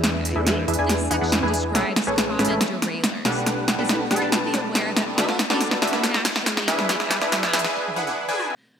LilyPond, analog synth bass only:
\new Staff \with { instrumentName = "Analog synth bass" } { \clef bass \time 4/4 \key e \mixolydian \tempo 4 = 140 e,8. e,8. e,16 e,8. e,16 e,8 e,8. | a,,16 r8 a,,8. a,,16 a,,16 r4. b,,8~ | b,,8. b,,8. b,,16 b,,2~ b,,16 | d,16 r8 d,8. d,16 d,16 r4. e,8~ |
e,8. e,8. e,16 e,16 r2 | }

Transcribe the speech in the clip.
okay. Do it. This section describes common derailers. It's important to be aware that all of these occur naturally in the aftermath of a loss.